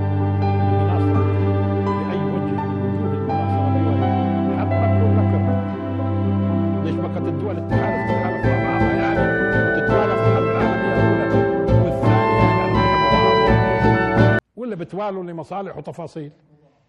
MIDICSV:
0, 0, Header, 1, 10, 480
1, 0, Start_track
1, 0, Tempo, 710900
1, 782, Time_signature, 3, 2, 24, 8
1, 2695, Tempo, 745342
1, 5095, Tempo, 716846
1, 9561, End_track
2, 0, Start_track
2, 0, Title_t, "Oboe"
2, 0, Program_c, 0, 68
2, 5092, Note_on_c, 0, 81, 83
2, 5579, Note_on_c, 0, 79, 84
2, 5589, Note_off_c, 0, 81, 0
2, 6066, Note_on_c, 0, 78, 84
2, 6076, Note_off_c, 0, 79, 0
2, 6549, Note_off_c, 0, 78, 0
2, 6557, Note_on_c, 0, 76, 91
2, 7033, Note_on_c, 0, 72, 81
2, 7043, Note_off_c, 0, 76, 0
2, 7748, Note_off_c, 0, 72, 0
2, 7985, Note_on_c, 0, 84, 97
2, 8463, Note_on_c, 0, 83, 111
2, 8473, Note_off_c, 0, 84, 0
2, 8948, Note_on_c, 0, 81, 97
2, 8958, Note_off_c, 0, 83, 0
2, 9416, Note_off_c, 0, 81, 0
2, 9421, Note_on_c, 0, 78, 96
2, 9561, Note_off_c, 0, 78, 0
2, 9561, End_track
3, 0, Start_track
3, 0, Title_t, "Flute"
3, 0, Program_c, 1, 73
3, 5095, Note_on_c, 1, 76, 66
3, 5554, Note_off_c, 1, 76, 0
3, 5570, Note_on_c, 1, 76, 67
3, 6066, Note_on_c, 1, 74, 70
3, 6076, Note_off_c, 1, 76, 0
3, 6545, Note_off_c, 1, 74, 0
3, 6549, Note_on_c, 1, 72, 70
3, 7026, Note_on_c, 1, 69, 62
3, 7036, Note_off_c, 1, 72, 0
3, 7745, Note_off_c, 1, 69, 0
3, 7975, Note_on_c, 1, 81, 81
3, 8436, Note_off_c, 1, 81, 0
3, 8463, Note_on_c, 1, 79, 85
3, 8947, Note_on_c, 1, 78, 84
3, 8958, Note_off_c, 1, 79, 0
3, 9421, Note_on_c, 1, 74, 86
3, 9432, Note_off_c, 1, 78, 0
3, 9561, Note_off_c, 1, 74, 0
3, 9561, End_track
4, 0, Start_track
4, 0, Title_t, "Violin section"
4, 0, Program_c, 2, 48
4, 5095, Note_on_c, 2, 69, 46
4, 5149, Note_off_c, 2, 69, 0
4, 5339, Note_on_c, 2, 69, 47
4, 5392, Note_off_c, 2, 69, 0
4, 5575, Note_on_c, 2, 69, 45
4, 5629, Note_off_c, 2, 69, 0
4, 5820, Note_on_c, 2, 69, 46
4, 5874, Note_off_c, 2, 69, 0
4, 6058, Note_on_c, 2, 69, 43
4, 6111, Note_off_c, 2, 69, 0
4, 6300, Note_on_c, 2, 69, 51
4, 6353, Note_off_c, 2, 69, 0
4, 6548, Note_on_c, 2, 69, 56
4, 6602, Note_off_c, 2, 69, 0
4, 6786, Note_on_c, 2, 69, 44
4, 6840, Note_off_c, 2, 69, 0
4, 7031, Note_on_c, 2, 69, 57
4, 7084, Note_off_c, 2, 69, 0
4, 7275, Note_on_c, 2, 69, 47
4, 7329, Note_off_c, 2, 69, 0
4, 7502, Note_on_c, 2, 69, 52
4, 7556, Note_off_c, 2, 69, 0
4, 7750, Note_on_c, 2, 69, 60
4, 7803, Note_off_c, 2, 69, 0
4, 7992, Note_on_c, 2, 69, 55
4, 8046, Note_off_c, 2, 69, 0
4, 8238, Note_on_c, 2, 69, 53
4, 8292, Note_off_c, 2, 69, 0
4, 8476, Note_on_c, 2, 69, 55
4, 8530, Note_off_c, 2, 69, 0
4, 8712, Note_on_c, 2, 69, 54
4, 8765, Note_off_c, 2, 69, 0
4, 8940, Note_on_c, 2, 69, 60
4, 8994, Note_off_c, 2, 69, 0
4, 9190, Note_on_c, 2, 69, 62
4, 9244, Note_off_c, 2, 69, 0
4, 9430, Note_on_c, 2, 69, 70
4, 9483, Note_off_c, 2, 69, 0
4, 9561, End_track
5, 0, Start_track
5, 0, Title_t, "French horn section"
5, 0, Program_c, 3, 60
5, 5092, Note_on_c, 3, 64, 56
5, 5319, Note_off_c, 3, 64, 0
5, 5335, Note_on_c, 3, 66, 54
5, 5579, Note_off_c, 3, 66, 0
5, 5585, Note_on_c, 3, 64, 52
5, 6059, Note_on_c, 3, 69, 64
5, 6066, Note_off_c, 3, 64, 0
5, 7024, Note_on_c, 3, 66, 60
5, 7025, Note_off_c, 3, 69, 0
5, 7265, Note_off_c, 3, 66, 0
5, 7276, Note_on_c, 3, 64, 58
5, 7507, Note_on_c, 3, 67, 68
5, 7511, Note_off_c, 3, 64, 0
5, 7746, Note_off_c, 3, 67, 0
5, 7757, Note_on_c, 3, 72, 73
5, 7985, Note_off_c, 3, 72, 0
5, 7995, Note_on_c, 3, 69, 66
5, 8230, Note_off_c, 3, 69, 0
5, 8241, Note_on_c, 3, 66, 69
5, 8476, Note_off_c, 3, 66, 0
5, 8479, Note_on_c, 3, 54, 68
5, 8708, Note_on_c, 3, 69, 72
5, 8714, Note_off_c, 3, 54, 0
5, 8945, Note_off_c, 3, 69, 0
5, 8946, Note_on_c, 3, 66, 68
5, 9180, Note_off_c, 3, 66, 0
5, 9182, Note_on_c, 3, 64, 72
5, 9411, Note_off_c, 3, 64, 0
5, 9423, Note_on_c, 3, 66, 68
5, 9561, Note_off_c, 3, 66, 0
5, 9561, End_track
6, 0, Start_track
6, 0, Title_t, "Violin section"
6, 0, Program_c, 4, 48
6, 5091, Note_on_c, 4, 60, 53
6, 5145, Note_off_c, 4, 60, 0
6, 5345, Note_on_c, 4, 60, 46
6, 5399, Note_off_c, 4, 60, 0
6, 5586, Note_on_c, 4, 60, 53
6, 5640, Note_off_c, 4, 60, 0
6, 5819, Note_on_c, 4, 60, 49
6, 5873, Note_off_c, 4, 60, 0
6, 6071, Note_on_c, 4, 60, 50
6, 6125, Note_off_c, 4, 60, 0
6, 6321, Note_on_c, 4, 60, 47
6, 6374, Note_off_c, 4, 60, 0
6, 6555, Note_on_c, 4, 60, 59
6, 6608, Note_off_c, 4, 60, 0
6, 6791, Note_on_c, 4, 60, 47
6, 6844, Note_off_c, 4, 60, 0
6, 7022, Note_on_c, 4, 60, 48
6, 7075, Note_off_c, 4, 60, 0
6, 7259, Note_on_c, 4, 60, 50
6, 7313, Note_off_c, 4, 60, 0
6, 7508, Note_on_c, 4, 60, 59
6, 7561, Note_off_c, 4, 60, 0
6, 7744, Note_on_c, 4, 60, 56
6, 7797, Note_off_c, 4, 60, 0
6, 7990, Note_on_c, 4, 62, 54
6, 8043, Note_off_c, 4, 62, 0
6, 8231, Note_on_c, 4, 62, 52
6, 8285, Note_off_c, 4, 62, 0
6, 8459, Note_on_c, 4, 62, 52
6, 8513, Note_off_c, 4, 62, 0
6, 8705, Note_on_c, 4, 62, 59
6, 8759, Note_off_c, 4, 62, 0
6, 8939, Note_on_c, 4, 62, 56
6, 8993, Note_off_c, 4, 62, 0
6, 9174, Note_on_c, 4, 62, 66
6, 9228, Note_off_c, 4, 62, 0
6, 9420, Note_on_c, 4, 62, 75
6, 9474, Note_off_c, 4, 62, 0
6, 9561, End_track
7, 0, Start_track
7, 0, Title_t, "Grand piano"
7, 0, Program_c, 5, 0
7, 0, Control_c, 5, 64, 127
7, 0, Note_on_c, 5, 43, 43
7, 0, Note_on_c, 5, 50, 35
7, 0, Note_on_c, 5, 55, 42
7, 0, Note_on_c, 5, 62, 43
7, 0, Note_on_c, 5, 81, 62
7, 0, Note_on_c, 5, 83, 69
7, 70, Note_off_c, 5, 55, 0
7, 135, Note_on_c, 5, 55, 41
7, 226, Note_off_c, 5, 50, 0
7, 263, Note_off_c, 5, 81, 0
7, 283, Note_on_c, 5, 79, 76
7, 295, Note_off_c, 5, 62, 0
7, 295, Note_on_c, 5, 62, 41
7, 387, Note_off_c, 5, 55, 0
7, 456, Note_on_c, 5, 55, 40
7, 553, Note_off_c, 5, 62, 0
7, 616, Note_on_c, 5, 69, 43
7, 719, Note_off_c, 5, 55, 0
7, 751, Note_off_c, 5, 79, 0
7, 757, Note_off_c, 5, 43, 0
7, 774, Note_on_c, 5, 86, 70
7, 782, Note_on_c, 5, 43, 50
7, 795, Control_c, 5, 64, 0
7, 801, Note_off_c, 5, 83, 0
7, 879, Note_off_c, 5, 69, 0
7, 913, Control_c, 5, 64, 127
7, 949, Note_on_c, 5, 55, 43
7, 1102, Note_on_c, 5, 62, 39
7, 1202, Note_off_c, 5, 55, 0
7, 1233, Note_off_c, 5, 86, 0
7, 1259, Note_on_c, 5, 83, 88
7, 1260, Note_on_c, 5, 55, 44
7, 1358, Note_off_c, 5, 62, 0
7, 1423, Note_on_c, 5, 50, 40
7, 1517, Note_off_c, 5, 55, 0
7, 1579, Note_on_c, 5, 55, 40
7, 1678, Note_off_c, 5, 50, 0
7, 1712, Note_off_c, 5, 83, 0
7, 1738, Note_on_c, 5, 62, 40
7, 1742, Note_on_c, 5, 81, 67
7, 1835, Note_off_c, 5, 55, 0
7, 1899, Note_on_c, 5, 55, 38
7, 1994, Note_off_c, 5, 62, 0
7, 2053, Note_on_c, 5, 69, 44
7, 2154, Note_off_c, 5, 55, 0
7, 2191, Note_off_c, 5, 43, 0
7, 2191, Note_off_c, 5, 81, 0
7, 2215, Note_off_c, 5, 69, 0
7, 2217, Note_on_c, 5, 43, 45
7, 2224, Note_on_c, 5, 79, 69
7, 2229, Control_c, 5, 64, 0
7, 2344, Control_c, 5, 64, 127
7, 2379, Note_on_c, 5, 55, 41
7, 2530, Note_on_c, 5, 60, 37
7, 2632, Note_off_c, 5, 55, 0
7, 2671, Note_off_c, 5, 79, 0
7, 2694, Note_on_c, 5, 55, 39
7, 2711, Note_on_c, 5, 78, 67
7, 2785, Note_off_c, 5, 60, 0
7, 2846, Note_on_c, 5, 52, 34
7, 2942, Note_off_c, 5, 55, 0
7, 3005, Note_on_c, 5, 55, 37
7, 3097, Note_off_c, 5, 52, 0
7, 3144, Note_off_c, 5, 78, 0
7, 3156, Note_on_c, 5, 60, 37
7, 3157, Note_on_c, 5, 76, 71
7, 3257, Note_off_c, 5, 55, 0
7, 3315, Note_on_c, 5, 55, 37
7, 3414, Note_off_c, 5, 60, 0
7, 3481, Note_on_c, 5, 64, 38
7, 3577, Note_off_c, 5, 55, 0
7, 3617, Note_off_c, 5, 76, 0
7, 3619, Note_off_c, 5, 43, 0
7, 3646, Note_on_c, 5, 43, 39
7, 3648, Note_on_c, 5, 71, 47
7, 3659, Control_c, 5, 64, 0
7, 3743, Note_off_c, 5, 64, 0
7, 3768, Control_c, 5, 64, 127
7, 3815, Note_on_c, 5, 55, 28
7, 3982, Note_on_c, 5, 60, 32
7, 4070, Note_off_c, 5, 55, 0
7, 4145, Note_on_c, 5, 55, 34
7, 4232, Note_off_c, 5, 60, 0
7, 4306, Note_on_c, 5, 52, 32
7, 4393, Note_off_c, 5, 55, 0
7, 4464, Note_on_c, 5, 55, 35
7, 4554, Note_off_c, 5, 52, 0
7, 4586, Note_off_c, 5, 71, 0
7, 4620, Note_on_c, 5, 60, 33
7, 4715, Note_off_c, 5, 55, 0
7, 4776, Note_on_c, 5, 55, 37
7, 4875, Note_off_c, 5, 60, 0
7, 4940, Note_on_c, 5, 64, 32
7, 5032, Note_off_c, 5, 55, 0
7, 5068, Note_off_c, 5, 43, 0
7, 5093, Note_on_c, 5, 45, 50
7, 5096, Note_off_c, 5, 64, 0
7, 5107, Control_c, 5, 64, 0
7, 5225, Control_c, 5, 64, 127
7, 5259, Note_on_c, 5, 55, 38
7, 5420, Note_on_c, 5, 60, 36
7, 5517, Note_off_c, 5, 55, 0
7, 5583, Note_on_c, 5, 55, 40
7, 5677, Note_off_c, 5, 60, 0
7, 5741, Note_on_c, 5, 52, 40
7, 5839, Note_off_c, 5, 55, 0
7, 5900, Note_on_c, 5, 55, 45
7, 5999, Note_off_c, 5, 52, 0
7, 6064, Note_on_c, 5, 60, 38
7, 6160, Note_off_c, 5, 55, 0
7, 6223, Note_on_c, 5, 55, 44
7, 6323, Note_off_c, 5, 60, 0
7, 6383, Note_on_c, 5, 64, 45
7, 6483, Note_off_c, 5, 55, 0
7, 6521, Note_off_c, 5, 45, 0
7, 6546, Note_on_c, 5, 45, 52
7, 6561, Control_c, 5, 64, 0
7, 6642, Note_off_c, 5, 64, 0
7, 6670, Control_c, 5, 64, 127
7, 6711, Note_on_c, 5, 55, 41
7, 6871, Note_on_c, 5, 60, 47
7, 6965, Note_off_c, 5, 55, 0
7, 7024, Note_on_c, 5, 55, 46
7, 7125, Note_off_c, 5, 60, 0
7, 7190, Note_on_c, 5, 52, 46
7, 7281, Note_off_c, 5, 55, 0
7, 7348, Note_on_c, 5, 55, 50
7, 7444, Note_off_c, 5, 52, 0
7, 7512, Note_on_c, 5, 60, 46
7, 7603, Note_off_c, 5, 55, 0
7, 7668, Note_on_c, 5, 55, 49
7, 7764, Note_off_c, 5, 60, 0
7, 7825, Note_on_c, 5, 64, 54
7, 7921, Note_off_c, 5, 55, 0
7, 7956, Note_off_c, 5, 45, 0
7, 7984, Note_off_c, 5, 64, 0
7, 7984, Note_on_c, 5, 45, 63
7, 7995, Control_c, 5, 64, 0
7, 8123, Control_c, 5, 64, 127
7, 8141, Note_on_c, 5, 54, 45
7, 8305, Note_on_c, 5, 62, 42
7, 8401, Note_off_c, 5, 54, 0
7, 8471, Note_on_c, 5, 54, 53
7, 8564, Note_off_c, 5, 62, 0
7, 8636, Note_on_c, 5, 57, 47
7, 8726, Note_off_c, 5, 54, 0
7, 8790, Note_on_c, 5, 54, 55
7, 8886, Note_off_c, 5, 57, 0
7, 8941, Note_on_c, 5, 62, 52
7, 9040, Note_off_c, 5, 54, 0
7, 9103, Note_on_c, 5, 54, 53
7, 9194, Note_off_c, 5, 62, 0
7, 9260, Note_on_c, 5, 69, 59
7, 9353, Note_off_c, 5, 54, 0
7, 9388, Note_off_c, 5, 45, 0
7, 9412, Note_on_c, 5, 45, 61
7, 9427, Control_c, 5, 64, 0
7, 9510, Note_off_c, 5, 69, 0
7, 9536, Control_c, 5, 64, 127
7, 9561, Note_off_c, 5, 45, 0
7, 9561, End_track
8, 0, Start_track
8, 0, Title_t, "Viola section"
8, 0, Program_c, 6, 48
8, 0, Note_on_c, 6, 62, 57
8, 0, Note_on_c, 6, 67, 59
8, 2191, Note_off_c, 6, 62, 0
8, 2191, Note_off_c, 6, 67, 0
8, 2215, Note_on_c, 6, 64, 58
8, 2218, Note_on_c, 6, 60, 55
8, 3134, Note_off_c, 6, 64, 0
8, 3136, Note_off_c, 6, 60, 0
8, 3159, Note_on_c, 6, 60, 49
8, 3159, Note_on_c, 6, 64, 51
8, 3634, Note_off_c, 6, 60, 0
8, 3634, Note_off_c, 6, 64, 0
8, 3640, Note_on_c, 6, 60, 47
8, 3642, Note_on_c, 6, 64, 49
8, 4934, Note_off_c, 6, 60, 0
8, 4935, Note_off_c, 6, 64, 0
8, 5105, Note_on_c, 6, 55, 58
8, 5158, Note_off_c, 6, 55, 0
8, 5347, Note_on_c, 6, 55, 50
8, 5400, Note_off_c, 6, 55, 0
8, 5587, Note_on_c, 6, 55, 51
8, 5641, Note_off_c, 6, 55, 0
8, 5827, Note_on_c, 6, 55, 50
8, 5880, Note_off_c, 6, 55, 0
8, 6070, Note_on_c, 6, 55, 56
8, 6123, Note_off_c, 6, 55, 0
8, 6306, Note_on_c, 6, 55, 50
8, 6360, Note_off_c, 6, 55, 0
8, 6559, Note_on_c, 6, 55, 62
8, 6612, Note_off_c, 6, 55, 0
8, 6791, Note_on_c, 6, 55, 53
8, 6845, Note_off_c, 6, 55, 0
8, 7025, Note_on_c, 6, 55, 54
8, 7078, Note_off_c, 6, 55, 0
8, 7269, Note_on_c, 6, 55, 53
8, 7322, Note_off_c, 6, 55, 0
8, 7504, Note_on_c, 6, 55, 61
8, 7558, Note_off_c, 6, 55, 0
8, 7739, Note_on_c, 6, 55, 53
8, 7792, Note_off_c, 6, 55, 0
8, 7981, Note_on_c, 6, 54, 62
8, 8035, Note_off_c, 6, 54, 0
8, 8228, Note_on_c, 6, 54, 54
8, 8281, Note_off_c, 6, 54, 0
8, 8470, Note_on_c, 6, 54, 65
8, 8524, Note_off_c, 6, 54, 0
8, 8715, Note_on_c, 6, 54, 62
8, 8769, Note_off_c, 6, 54, 0
8, 8949, Note_on_c, 6, 54, 72
8, 9002, Note_off_c, 6, 54, 0
8, 9184, Note_on_c, 6, 54, 53
8, 9237, Note_off_c, 6, 54, 0
8, 9420, Note_on_c, 6, 54, 68
8, 9474, Note_off_c, 6, 54, 0
8, 9561, End_track
9, 0, Start_track
9, 0, Title_t, "Cello section"
9, 0, Program_c, 7, 48
9, 0, Note_on_c, 7, 43, 57
9, 2190, Note_off_c, 7, 43, 0
9, 2221, Note_on_c, 7, 43, 66
9, 4938, Note_off_c, 7, 43, 0
9, 5088, Note_on_c, 7, 45, 63
9, 5142, Note_off_c, 7, 45, 0
9, 5335, Note_on_c, 7, 45, 51
9, 5389, Note_off_c, 7, 45, 0
9, 5580, Note_on_c, 7, 45, 63
9, 5633, Note_off_c, 7, 45, 0
9, 5821, Note_on_c, 7, 45, 64
9, 5875, Note_off_c, 7, 45, 0
9, 6065, Note_on_c, 7, 45, 54
9, 6119, Note_off_c, 7, 45, 0
9, 6311, Note_on_c, 7, 45, 45
9, 6365, Note_off_c, 7, 45, 0
9, 6550, Note_on_c, 7, 45, 65
9, 6603, Note_off_c, 7, 45, 0
9, 6786, Note_on_c, 7, 45, 55
9, 6840, Note_off_c, 7, 45, 0
9, 7031, Note_on_c, 7, 45, 62
9, 7085, Note_off_c, 7, 45, 0
9, 7269, Note_on_c, 7, 45, 67
9, 7322, Note_off_c, 7, 45, 0
9, 7508, Note_on_c, 7, 45, 62
9, 7562, Note_off_c, 7, 45, 0
9, 7749, Note_on_c, 7, 45, 58
9, 7803, Note_off_c, 7, 45, 0
9, 7984, Note_on_c, 7, 45, 73
9, 8037, Note_off_c, 7, 45, 0
9, 8230, Note_on_c, 7, 45, 67
9, 8284, Note_off_c, 7, 45, 0
9, 8467, Note_on_c, 7, 45, 68
9, 8521, Note_off_c, 7, 45, 0
9, 8715, Note_on_c, 7, 45, 69
9, 8768, Note_off_c, 7, 45, 0
9, 8954, Note_on_c, 7, 45, 75
9, 9007, Note_off_c, 7, 45, 0
9, 9190, Note_on_c, 7, 45, 68
9, 9244, Note_off_c, 7, 45, 0
9, 9418, Note_on_c, 7, 45, 73
9, 9472, Note_off_c, 7, 45, 0
9, 9561, End_track
10, 0, Start_track
10, 0, Title_t, "Double bass section"
10, 0, Program_c, 8, 48
10, 5088, Note_on_c, 8, 33, 57
10, 5142, Note_off_c, 8, 33, 0
10, 5333, Note_on_c, 8, 33, 56
10, 5387, Note_off_c, 8, 33, 0
10, 5574, Note_on_c, 8, 33, 54
10, 5628, Note_off_c, 8, 33, 0
10, 5821, Note_on_c, 8, 33, 58
10, 5875, Note_off_c, 8, 33, 0
10, 6055, Note_on_c, 8, 33, 60
10, 6109, Note_off_c, 8, 33, 0
10, 6300, Note_on_c, 8, 33, 57
10, 6354, Note_off_c, 8, 33, 0
10, 6547, Note_on_c, 8, 33, 60
10, 6600, Note_off_c, 8, 33, 0
10, 6783, Note_on_c, 8, 33, 61
10, 6836, Note_off_c, 8, 33, 0
10, 7031, Note_on_c, 8, 33, 59
10, 7084, Note_off_c, 8, 33, 0
10, 7264, Note_on_c, 8, 33, 59
10, 7318, Note_off_c, 8, 33, 0
10, 7511, Note_on_c, 8, 33, 62
10, 7565, Note_off_c, 8, 33, 0
10, 7753, Note_on_c, 8, 33, 64
10, 7807, Note_off_c, 8, 33, 0
10, 7988, Note_on_c, 8, 33, 59
10, 8042, Note_off_c, 8, 33, 0
10, 8221, Note_on_c, 8, 33, 69
10, 8274, Note_off_c, 8, 33, 0
10, 8466, Note_on_c, 8, 33, 64
10, 8520, Note_off_c, 8, 33, 0
10, 8709, Note_on_c, 8, 33, 63
10, 8763, Note_off_c, 8, 33, 0
10, 8950, Note_on_c, 8, 33, 75
10, 9004, Note_off_c, 8, 33, 0
10, 9172, Note_on_c, 8, 33, 73
10, 9226, Note_off_c, 8, 33, 0
10, 9410, Note_on_c, 8, 33, 72
10, 9464, Note_off_c, 8, 33, 0
10, 9561, End_track
0, 0, End_of_file